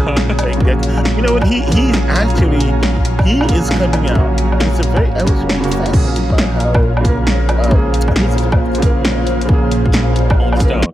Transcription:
0.00 0.59 A#1 medium
0.00 0.57 C#3 medium
0.00 5.93 F#3 medium
0.00 0.58 A#3 medium
0.00 0.61 A#3 medium
0.00 5.94 F4 medium
0.00 0.65 F#4 medium
0.00 0.60 G#4 loud
0.00 10.87 C#5 medium
0.00 5.93 F5 medium
0.00 7.40 G#5 medium
0.00 6.88 A#5 medium
0.17 snare loud
0.39 closed hi-hat soft
0.39 low woodblock medium
0.53 1.65 C#3 medium
0.53 closed hi-hat soft
0.61 1.26 A#1 loud
0.61 1.69 A#3 medium
0.61 kick loud
0.65 1.72 F#4 medium
0.83 closed hi-hat soft
0.97 low woodblock soft
1.05 snare loud
1.27 2.37 A#1 medium
1.27 closed hi-hat medium
1.41 kick medium
1.41 low woodblock medium
1.67 2.33 C#3 medium
1.67 2.36 A#3 medium
1.72 2.38 G#4 medium
1.72 kick medium
1.72 closed hi-hat medium
1.94 snare loud
2.16 closed hi-hat soft
2.30 3.43 C#3 medium
2.30 closed hi-hat soft
2.38 3.04 A#1 loud
2.38 3.47 A#3 medium
2.38 kick loud
2.42 3.49 F#4 medium
2.60 closed hi-hat medium
2.83 snare loud
2.97 kick medium
3.05 4.15 A#1 medium
3.05 closed hi-hat medium
3.19 kick loud
3.19 low woodblock medium
3.41 4.10 C#3 medium
3.41 low woodblock medium
3.49 4.14 A#3 medium
3.49 4.16 G#4 medium
3.49 kick medium
3.49 closed hi-hat medium
3.71 snare loud
3.93 closed hi-hat soft
3.93 low woodblock medium
4.08 5.23 C#3 medium
4.08 closed hi-hat soft
4.15 4.81 A#1 loud
4.15 5.25 A#3 medium
4.15 kick loud
4.20 5.27 F#4 medium
4.38 closed hi-hat medium
4.52 low woodblock soft
4.60 snare loud
4.82 5.06 A#1 medium
4.82 closed hi-hat medium
4.96 kick loud
4.96 low woodblock medium
5.05 5.39 G#1 medium
5.20 closed hi-hat soft
5.25 5.59 C#3 medium
5.25 5.60 A#3 medium
5.25 kick medium
5.25 closed hi-hat medium
5.29 5.61 F#4 medium
5.41 5.93 F1 medium
5.49 snare loud
5.60 5.67 C#3 medium
5.60 5.69 A#3 medium
5.60 closed hi-hat soft
5.65 5.87 C#3 medium
5.65 5.70 F#4 medium
5.70 5.91 A#3 medium
5.70 5.92 F#4 medium
5.70 closed hi-hat soft
5.86 6.99 C#3 medium
5.86 closed hi-hat soft
5.93 6.59 A#1 loud
5.93 7.02 A#3 medium
5.93 10.87 A#3 medium
5.93 10.87 F4 medium
5.93 10.87 F5 medium
5.93 kick loud
5.93 crash loud
5.97 7.04 G#4 medium
6.16 10.87 F4 medium
6.16 open hi-hat medium
6.30 kick medium
6.38 snare loud
6.50 10.87 C5 medium
6.60 7.70 A#1 medium
6.60 open hi-hat medium
6.74 kick loud
6.74 low woodblock medium
6.97 7.66 C#3 medium
6.97 low woodblock medium
7.05 7.70 A#3 medium
7.05 kick loud
7.05 open hi-hat medium
7.09 7.72 A#4 medium
7.27 snare loud
7.49 open hi-hat medium
7.49 low woodblock medium
7.64 8.77 C#3 medium
7.64 closed hi-hat soft
7.71 8.37 A#1 loud
7.71 8.80 A#3 medium
7.71 kick loud
7.76 8.83 G#4 medium
7.94 open hi-hat medium
8.08 kick medium
8.08 low woodblock soft
8.16 snare loud
8.38 9.48 A#1 medium
8.38 open hi-hat medium
8.52 kick loud
8.52 low woodblock medium
8.75 9.44 C#3 medium
8.75 closed hi-hat soft
8.82 9.47 A#3 medium
8.82 9.49 A#4 loud
8.82 kick loud
8.82 open hi-hat medium
9.05 snare loud
9.27 open hi-hat medium
9.41 10.55 C#3 medium
9.41 closed hi-hat soft
9.49 10.15 A#1 loud
9.49 10.58 A#3 medium
9.49 kick loud
9.53 10.61 G#4 medium
9.71 open hi-hat medium
9.86 kick medium
9.94 snare loud
10.16 10.87 A#1 medium
10.16 open hi-hat medium
10.30 kick loud
10.30 low woodblock medium
10.52 low woodblock medium
10.57 10.87 C#3 medium
10.57 kick loud
10.57 open hi-hat medium
10.61 10.87 A#3 medium
10.61 10.87 A#4 loud
10.82 snare loud

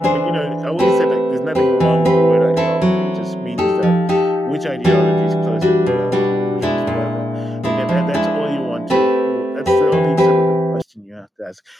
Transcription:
0.00 0.77 E3 medium
0.00 0.76 D4 medium
0.04 0.76 G#4 medium
0.04 0.76 C5 medium
0.79 1.78 A3 medium
0.79 1.51 C4 medium
0.79 1.52 G4 medium
0.79 1.52 B4 medium
1.55 2.02 C4 soft
1.55 2.02 G4 medium
1.55 2.02 B4 medium
1.80 2.80 E3 medium
2.05 2.52 C4 medium
2.05 2.53 G4 medium
2.05 2.53 B4 medium
2.57 3.54 C4 medium
2.57 3.54 E4 medium
2.57 3.54 A4 medium
2.82 3.81 F#3 medium
3.58 4.05 D#4 medium
3.58 4.05 G4 medium
3.58 4.05 A4 medium
3.83 4.82 F3 medium
4.09 4.81 D#4 medium
4.09 4.81 G4 medium
4.09 4.81 A4 medium
4.84 5.84 E3 medium
4.84 5.57 G3 medium
4.84 5.57 D4 medium
4.84 5.57 F#4 medium
5.61 6.08 G3 medium
5.61 6.08 D4 medium
5.61 6.08 F#4 medium
5.86 6.85 B2 medium
6.12 6.59 G3 medium
6.12 6.59 D4 medium
6.12 6.59 F#4 medium
6.62 7.60 G#3 medium
6.62 7.60 D4 medium
6.62 7.60 E4 medium
6.87 7.86 A#2 medium
7.64 8.10 G#3 soft
7.64 8.11 D4 medium
7.64 8.11 E4 medium
7.89 8.88 F3 medium
8.14 8.86 G#3 medium
8.14 8.86 D4 medium
8.14 8.86 E4 medium
8.90 9.89 A3 medium
8.90 9.62 C4 medium
8.90 9.62 G4 medium
8.90 9.63 B4 medium
9.66 10.13 C4 medium
9.66 10.13 G4 medium
9.66 10.13 B4 medium
9.92 10.82 E3 medium
10.17 10.82 C4 medium
10.17 10.82 G4 medium
10.17 10.82 B4 medium

